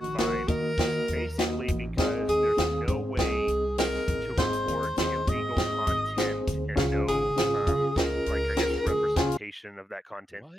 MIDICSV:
0, 0, Header, 1, 5, 480
1, 0, Start_track
1, 0, Tempo, 598802
1, 1587, Time_signature, 4, 2, 24, 8
1, 7514, End_track
2, 0, Start_track
2, 0, Title_t, "Tenor saxophone"
2, 0, Program_c, 0, 66
2, 0, Note_on_c, 0, 66, 97
2, 143, Note_off_c, 0, 66, 0
2, 147, Note_on_c, 0, 66, 94
2, 385, Note_on_c, 0, 70, 111
2, 397, Note_off_c, 0, 66, 0
2, 1346, Note_off_c, 0, 70, 0
2, 1837, Note_on_c, 0, 68, 105
2, 2280, Note_off_c, 0, 68, 0
2, 2562, Note_on_c, 0, 68, 83
2, 3003, Note_off_c, 0, 68, 0
2, 3036, Note_on_c, 0, 70, 89
2, 3480, Note_off_c, 0, 70, 0
2, 3515, Note_on_c, 0, 72, 100
2, 3959, Note_off_c, 0, 72, 0
2, 4000, Note_on_c, 0, 72, 94
2, 4238, Note_on_c, 0, 75, 101
2, 4250, Note_off_c, 0, 72, 0
2, 5193, Note_off_c, 0, 75, 0
2, 5678, Note_on_c, 0, 68, 98
2, 6389, Note_on_c, 0, 70, 103
2, 6401, Note_off_c, 0, 68, 0
2, 7114, Note_on_c, 0, 68, 94
2, 7126, Note_off_c, 0, 70, 0
2, 7350, Note_off_c, 0, 68, 0
2, 7355, Note_on_c, 0, 65, 82
2, 7514, Note_off_c, 0, 65, 0
2, 7514, End_track
3, 0, Start_track
3, 0, Title_t, "Reed electric piano"
3, 0, Program_c, 1, 4
3, 0, Note_on_c, 1, 51, 67
3, 147, Note_on_c, 1, 58, 69
3, 149, Note_on_c, 1, 63, 65
3, 155, Note_on_c, 1, 66, 59
3, 156, Note_on_c, 1, 70, 81
3, 330, Note_off_c, 1, 58, 0
3, 331, Note_off_c, 1, 63, 0
3, 334, Note_off_c, 1, 66, 0
3, 335, Note_off_c, 1, 70, 0
3, 354, Note_off_c, 1, 51, 0
3, 386, Note_on_c, 1, 58, 67
3, 389, Note_on_c, 1, 63, 56
3, 393, Note_on_c, 1, 66, 58
3, 398, Note_on_c, 1, 75, 73
3, 569, Note_off_c, 1, 58, 0
3, 571, Note_off_c, 1, 63, 0
3, 573, Note_off_c, 1, 66, 0
3, 576, Note_off_c, 1, 75, 0
3, 631, Note_on_c, 1, 58, 68
3, 635, Note_on_c, 1, 63, 66
3, 637, Note_on_c, 1, 66, 69
3, 644, Note_on_c, 1, 75, 79
3, 996, Note_off_c, 1, 58, 0
3, 998, Note_off_c, 1, 63, 0
3, 999, Note_off_c, 1, 66, 0
3, 1003, Note_off_c, 1, 75, 0
3, 1107, Note_on_c, 1, 58, 87
3, 1112, Note_on_c, 1, 63, 80
3, 1117, Note_on_c, 1, 66, 79
3, 1120, Note_on_c, 1, 75, 97
3, 1474, Note_off_c, 1, 58, 0
3, 1477, Note_off_c, 1, 63, 0
3, 1479, Note_off_c, 1, 66, 0
3, 1481, Note_off_c, 1, 75, 0
3, 1582, Note_on_c, 1, 60, 116
3, 1587, Note_on_c, 1, 63, 111
3, 1588, Note_on_c, 1, 44, 77
3, 1595, Note_on_c, 1, 68, 105
3, 1598, Note_on_c, 1, 75, 127
3, 1952, Note_off_c, 1, 60, 0
3, 1955, Note_off_c, 1, 63, 0
3, 1958, Note_off_c, 1, 68, 0
3, 1960, Note_off_c, 1, 75, 0
3, 2059, Note_on_c, 1, 60, 71
3, 2065, Note_on_c, 1, 63, 69
3, 2069, Note_on_c, 1, 68, 66
3, 2073, Note_on_c, 1, 77, 71
3, 2247, Note_off_c, 1, 60, 0
3, 2250, Note_off_c, 1, 63, 0
3, 2252, Note_off_c, 1, 68, 0
3, 2254, Note_off_c, 1, 77, 0
3, 2276, Note_off_c, 1, 44, 0
3, 2309, Note_on_c, 1, 60, 65
3, 2312, Note_on_c, 1, 63, 59
3, 2314, Note_on_c, 1, 68, 57
3, 2320, Note_on_c, 1, 72, 73
3, 2492, Note_off_c, 1, 60, 0
3, 2493, Note_off_c, 1, 63, 0
3, 2495, Note_off_c, 1, 68, 0
3, 2497, Note_off_c, 1, 72, 0
3, 2547, Note_on_c, 1, 60, 69
3, 2549, Note_on_c, 1, 63, 68
3, 2556, Note_on_c, 1, 68, 69
3, 2561, Note_on_c, 1, 75, 76
3, 2914, Note_off_c, 1, 60, 0
3, 2916, Note_off_c, 1, 63, 0
3, 2919, Note_off_c, 1, 68, 0
3, 2922, Note_off_c, 1, 75, 0
3, 3029, Note_on_c, 1, 60, 72
3, 3032, Note_on_c, 1, 63, 64
3, 3037, Note_on_c, 1, 68, 66
3, 3042, Note_on_c, 1, 75, 81
3, 3396, Note_off_c, 1, 60, 0
3, 3397, Note_off_c, 1, 63, 0
3, 3400, Note_off_c, 1, 68, 0
3, 3402, Note_off_c, 1, 75, 0
3, 3509, Note_on_c, 1, 60, 96
3, 3515, Note_on_c, 1, 63, 84
3, 3516, Note_on_c, 1, 44, 63
3, 3520, Note_on_c, 1, 68, 84
3, 3522, Note_on_c, 1, 75, 96
3, 3876, Note_off_c, 1, 60, 0
3, 3879, Note_off_c, 1, 63, 0
3, 3881, Note_off_c, 1, 68, 0
3, 3882, Note_off_c, 1, 75, 0
3, 3983, Note_on_c, 1, 60, 67
3, 3990, Note_on_c, 1, 63, 64
3, 3992, Note_on_c, 1, 68, 63
3, 3995, Note_on_c, 1, 75, 76
3, 4169, Note_off_c, 1, 60, 0
3, 4173, Note_off_c, 1, 63, 0
3, 4174, Note_off_c, 1, 68, 0
3, 4175, Note_off_c, 1, 75, 0
3, 4200, Note_off_c, 1, 44, 0
3, 4227, Note_on_c, 1, 60, 66
3, 4232, Note_on_c, 1, 63, 62
3, 4236, Note_on_c, 1, 68, 59
3, 4240, Note_on_c, 1, 75, 69
3, 4411, Note_off_c, 1, 60, 0
3, 4414, Note_off_c, 1, 63, 0
3, 4416, Note_off_c, 1, 68, 0
3, 4418, Note_off_c, 1, 75, 0
3, 4463, Note_on_c, 1, 60, 66
3, 4467, Note_on_c, 1, 63, 63
3, 4474, Note_on_c, 1, 68, 62
3, 4478, Note_on_c, 1, 75, 75
3, 4833, Note_off_c, 1, 60, 0
3, 4835, Note_off_c, 1, 63, 0
3, 4838, Note_off_c, 1, 68, 0
3, 4840, Note_off_c, 1, 75, 0
3, 4944, Note_on_c, 1, 60, 88
3, 4949, Note_on_c, 1, 63, 75
3, 4952, Note_on_c, 1, 68, 78
3, 4957, Note_on_c, 1, 72, 90
3, 5313, Note_off_c, 1, 60, 0
3, 5315, Note_off_c, 1, 63, 0
3, 5317, Note_off_c, 1, 68, 0
3, 5319, Note_off_c, 1, 72, 0
3, 5417, Note_on_c, 1, 61, 115
3, 5420, Note_on_c, 1, 65, 99
3, 5423, Note_on_c, 1, 49, 75
3, 5426, Note_on_c, 1, 68, 109
3, 5431, Note_on_c, 1, 77, 124
3, 5789, Note_off_c, 1, 61, 0
3, 5791, Note_off_c, 1, 65, 0
3, 5794, Note_off_c, 1, 68, 0
3, 5796, Note_off_c, 1, 77, 0
3, 5903, Note_on_c, 1, 61, 69
3, 5909, Note_on_c, 1, 65, 69
3, 5911, Note_on_c, 1, 68, 66
3, 5917, Note_on_c, 1, 77, 79
3, 6089, Note_off_c, 1, 61, 0
3, 6091, Note_off_c, 1, 65, 0
3, 6092, Note_off_c, 1, 68, 0
3, 6095, Note_off_c, 1, 77, 0
3, 6113, Note_off_c, 1, 49, 0
3, 6150, Note_on_c, 1, 61, 62
3, 6154, Note_on_c, 1, 65, 61
3, 6158, Note_on_c, 1, 68, 56
3, 6164, Note_on_c, 1, 77, 71
3, 6332, Note_off_c, 1, 61, 0
3, 6334, Note_off_c, 1, 65, 0
3, 6336, Note_off_c, 1, 68, 0
3, 6339, Note_off_c, 1, 77, 0
3, 6388, Note_on_c, 1, 61, 74
3, 6392, Note_on_c, 1, 65, 66
3, 6398, Note_on_c, 1, 68, 65
3, 6403, Note_on_c, 1, 75, 78
3, 6754, Note_off_c, 1, 61, 0
3, 6756, Note_off_c, 1, 65, 0
3, 6759, Note_off_c, 1, 68, 0
3, 6762, Note_off_c, 1, 75, 0
3, 6866, Note_on_c, 1, 61, 72
3, 6867, Note_on_c, 1, 65, 65
3, 6871, Note_on_c, 1, 68, 69
3, 6876, Note_on_c, 1, 70, 81
3, 7233, Note_off_c, 1, 61, 0
3, 7233, Note_off_c, 1, 65, 0
3, 7235, Note_off_c, 1, 68, 0
3, 7237, Note_off_c, 1, 70, 0
3, 7343, Note_on_c, 1, 61, 95
3, 7345, Note_on_c, 1, 65, 92
3, 7349, Note_on_c, 1, 49, 63
3, 7351, Note_on_c, 1, 68, 90
3, 7355, Note_on_c, 1, 80, 105
3, 7514, Note_off_c, 1, 49, 0
3, 7514, Note_off_c, 1, 61, 0
3, 7514, Note_off_c, 1, 65, 0
3, 7514, Note_off_c, 1, 68, 0
3, 7514, Note_off_c, 1, 80, 0
3, 7514, End_track
4, 0, Start_track
4, 0, Title_t, "Upright bass"
4, 0, Program_c, 2, 32
4, 0, Note_on_c, 2, 34, 73
4, 101, Note_off_c, 2, 34, 0
4, 143, Note_on_c, 2, 34, 82
4, 340, Note_off_c, 2, 34, 0
4, 389, Note_on_c, 2, 51, 84
4, 779, Note_off_c, 2, 51, 0
4, 870, Note_on_c, 2, 39, 89
4, 1260, Note_off_c, 2, 39, 0
4, 1352, Note_on_c, 2, 33, 97
4, 1545, Note_off_c, 2, 33, 0
4, 1588, Note_on_c, 2, 32, 84
4, 1783, Note_off_c, 2, 32, 0
4, 1826, Note_on_c, 2, 39, 81
4, 2022, Note_off_c, 2, 39, 0
4, 2067, Note_on_c, 2, 39, 89
4, 2262, Note_off_c, 2, 39, 0
4, 2308, Note_on_c, 2, 44, 93
4, 2503, Note_off_c, 2, 44, 0
4, 2543, Note_on_c, 2, 36, 78
4, 2741, Note_off_c, 2, 36, 0
4, 2782, Note_on_c, 2, 36, 80
4, 3175, Note_off_c, 2, 36, 0
4, 3270, Note_on_c, 2, 33, 97
4, 3465, Note_off_c, 2, 33, 0
4, 3508, Note_on_c, 2, 32, 86
4, 3704, Note_off_c, 2, 32, 0
4, 3746, Note_on_c, 2, 39, 84
4, 3943, Note_off_c, 2, 39, 0
4, 3987, Note_on_c, 2, 39, 87
4, 4183, Note_off_c, 2, 39, 0
4, 4226, Note_on_c, 2, 44, 87
4, 4423, Note_off_c, 2, 44, 0
4, 4461, Note_on_c, 2, 44, 81
4, 4660, Note_off_c, 2, 44, 0
4, 4707, Note_on_c, 2, 32, 92
4, 5098, Note_off_c, 2, 32, 0
4, 5191, Note_on_c, 2, 38, 89
4, 5385, Note_off_c, 2, 38, 0
4, 5427, Note_on_c, 2, 37, 90
4, 5623, Note_off_c, 2, 37, 0
4, 5667, Note_on_c, 2, 32, 82
4, 5863, Note_off_c, 2, 32, 0
4, 5907, Note_on_c, 2, 32, 91
4, 6149, Note_on_c, 2, 49, 84
4, 6161, Note_off_c, 2, 32, 0
4, 6344, Note_off_c, 2, 49, 0
4, 6383, Note_on_c, 2, 37, 85
4, 6580, Note_off_c, 2, 37, 0
4, 6624, Note_on_c, 2, 37, 81
4, 7015, Note_off_c, 2, 37, 0
4, 7109, Note_on_c, 2, 38, 84
4, 7303, Note_off_c, 2, 38, 0
4, 7514, End_track
5, 0, Start_track
5, 0, Title_t, "Drums"
5, 32, Note_on_c, 9, 42, 47
5, 112, Note_off_c, 9, 42, 0
5, 147, Note_on_c, 9, 42, 85
5, 151, Note_on_c, 9, 38, 124
5, 227, Note_off_c, 9, 42, 0
5, 231, Note_off_c, 9, 38, 0
5, 386, Note_on_c, 9, 42, 72
5, 388, Note_on_c, 9, 36, 101
5, 467, Note_off_c, 9, 42, 0
5, 468, Note_off_c, 9, 36, 0
5, 624, Note_on_c, 9, 36, 90
5, 634, Note_on_c, 9, 42, 76
5, 636, Note_on_c, 9, 38, 100
5, 704, Note_off_c, 9, 36, 0
5, 714, Note_off_c, 9, 42, 0
5, 716, Note_off_c, 9, 38, 0
5, 866, Note_on_c, 9, 42, 70
5, 946, Note_off_c, 9, 42, 0
5, 1112, Note_on_c, 9, 42, 86
5, 1117, Note_on_c, 9, 38, 111
5, 1192, Note_off_c, 9, 42, 0
5, 1197, Note_off_c, 9, 38, 0
5, 1349, Note_on_c, 9, 42, 69
5, 1350, Note_on_c, 9, 36, 81
5, 1430, Note_off_c, 9, 42, 0
5, 1431, Note_off_c, 9, 36, 0
5, 1588, Note_on_c, 9, 36, 96
5, 1588, Note_on_c, 9, 42, 77
5, 1594, Note_on_c, 9, 38, 100
5, 1668, Note_off_c, 9, 36, 0
5, 1668, Note_off_c, 9, 42, 0
5, 1674, Note_off_c, 9, 38, 0
5, 1834, Note_on_c, 9, 42, 75
5, 1914, Note_off_c, 9, 42, 0
5, 2069, Note_on_c, 9, 42, 87
5, 2073, Note_on_c, 9, 38, 116
5, 2149, Note_off_c, 9, 42, 0
5, 2153, Note_off_c, 9, 38, 0
5, 2308, Note_on_c, 9, 36, 91
5, 2309, Note_on_c, 9, 42, 78
5, 2388, Note_off_c, 9, 36, 0
5, 2389, Note_off_c, 9, 42, 0
5, 2544, Note_on_c, 9, 36, 88
5, 2554, Note_on_c, 9, 42, 72
5, 2556, Note_on_c, 9, 38, 105
5, 2624, Note_off_c, 9, 36, 0
5, 2634, Note_off_c, 9, 42, 0
5, 2636, Note_off_c, 9, 38, 0
5, 2791, Note_on_c, 9, 42, 64
5, 2871, Note_off_c, 9, 42, 0
5, 3031, Note_on_c, 9, 42, 84
5, 3036, Note_on_c, 9, 38, 109
5, 3111, Note_off_c, 9, 42, 0
5, 3116, Note_off_c, 9, 38, 0
5, 3156, Note_on_c, 9, 38, 33
5, 3236, Note_off_c, 9, 38, 0
5, 3270, Note_on_c, 9, 36, 83
5, 3271, Note_on_c, 9, 42, 69
5, 3350, Note_off_c, 9, 36, 0
5, 3351, Note_off_c, 9, 42, 0
5, 3507, Note_on_c, 9, 36, 101
5, 3507, Note_on_c, 9, 42, 81
5, 3513, Note_on_c, 9, 38, 98
5, 3587, Note_off_c, 9, 36, 0
5, 3587, Note_off_c, 9, 42, 0
5, 3593, Note_off_c, 9, 38, 0
5, 3631, Note_on_c, 9, 42, 59
5, 3711, Note_off_c, 9, 42, 0
5, 3753, Note_on_c, 9, 42, 72
5, 3833, Note_off_c, 9, 42, 0
5, 3870, Note_on_c, 9, 42, 49
5, 3950, Note_off_c, 9, 42, 0
5, 3988, Note_on_c, 9, 42, 86
5, 3992, Note_on_c, 9, 38, 114
5, 4068, Note_off_c, 9, 42, 0
5, 4072, Note_off_c, 9, 38, 0
5, 4228, Note_on_c, 9, 36, 90
5, 4229, Note_on_c, 9, 42, 77
5, 4308, Note_off_c, 9, 36, 0
5, 4309, Note_off_c, 9, 42, 0
5, 4463, Note_on_c, 9, 36, 87
5, 4473, Note_on_c, 9, 42, 79
5, 4475, Note_on_c, 9, 38, 104
5, 4543, Note_off_c, 9, 36, 0
5, 4553, Note_off_c, 9, 42, 0
5, 4555, Note_off_c, 9, 38, 0
5, 4705, Note_on_c, 9, 42, 67
5, 4707, Note_on_c, 9, 36, 80
5, 4785, Note_off_c, 9, 42, 0
5, 4787, Note_off_c, 9, 36, 0
5, 4951, Note_on_c, 9, 42, 85
5, 4956, Note_on_c, 9, 38, 114
5, 5031, Note_off_c, 9, 42, 0
5, 5036, Note_off_c, 9, 38, 0
5, 5190, Note_on_c, 9, 36, 88
5, 5190, Note_on_c, 9, 42, 67
5, 5270, Note_off_c, 9, 36, 0
5, 5270, Note_off_c, 9, 42, 0
5, 5428, Note_on_c, 9, 36, 100
5, 5429, Note_on_c, 9, 42, 77
5, 5435, Note_on_c, 9, 38, 102
5, 5508, Note_off_c, 9, 36, 0
5, 5509, Note_off_c, 9, 42, 0
5, 5515, Note_off_c, 9, 38, 0
5, 5677, Note_on_c, 9, 42, 81
5, 5757, Note_off_c, 9, 42, 0
5, 5912, Note_on_c, 9, 42, 90
5, 5916, Note_on_c, 9, 38, 121
5, 5992, Note_off_c, 9, 42, 0
5, 5996, Note_off_c, 9, 38, 0
5, 6149, Note_on_c, 9, 36, 100
5, 6150, Note_on_c, 9, 42, 76
5, 6229, Note_off_c, 9, 36, 0
5, 6230, Note_off_c, 9, 42, 0
5, 6383, Note_on_c, 9, 36, 84
5, 6392, Note_on_c, 9, 42, 71
5, 6394, Note_on_c, 9, 38, 102
5, 6463, Note_off_c, 9, 36, 0
5, 6472, Note_off_c, 9, 42, 0
5, 6474, Note_off_c, 9, 38, 0
5, 6623, Note_on_c, 9, 42, 70
5, 6703, Note_off_c, 9, 42, 0
5, 6867, Note_on_c, 9, 42, 85
5, 6872, Note_on_c, 9, 38, 120
5, 6947, Note_off_c, 9, 42, 0
5, 6952, Note_off_c, 9, 38, 0
5, 6991, Note_on_c, 9, 38, 33
5, 7071, Note_off_c, 9, 38, 0
5, 7105, Note_on_c, 9, 42, 68
5, 7108, Note_on_c, 9, 36, 85
5, 7186, Note_off_c, 9, 42, 0
5, 7188, Note_off_c, 9, 36, 0
5, 7345, Note_on_c, 9, 42, 77
5, 7346, Note_on_c, 9, 36, 103
5, 7351, Note_on_c, 9, 38, 102
5, 7425, Note_off_c, 9, 42, 0
5, 7426, Note_off_c, 9, 36, 0
5, 7431, Note_off_c, 9, 38, 0
5, 7468, Note_on_c, 9, 42, 64
5, 7514, Note_off_c, 9, 42, 0
5, 7514, End_track
0, 0, End_of_file